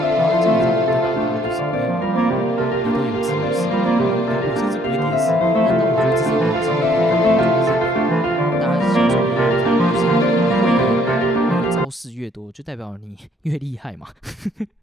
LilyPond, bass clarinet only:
\new Staff \with { instrumentName = "Bass clarinet" } { \clef bass \time 3/4 \key g \dorian \tempo 4 = 106 r16 e16 f16 a16 c16 r16 c16 r16 a16 r8 d16 | r16 f16 g16 bes16 c16 r16 c16 r16 bes16 r8 d16 | r16 f16 g16 bes16 c16 r16 c16 r16 bes16 r8 d16 | r16 e16 f16 a16 c16 r16 c16 r16 a16 e16 r16 d16 |
r16 e16 f16 a16 c16 r16 c16 r16 a16 e16 r16 d16 | r16 f16 g16 bes16 c16 r16 c16 r16 bes16 f16 r16 d16 | r16 f16 g16 bes16 c16 r16 c16 r16 bes16 f16 r16 d16 | }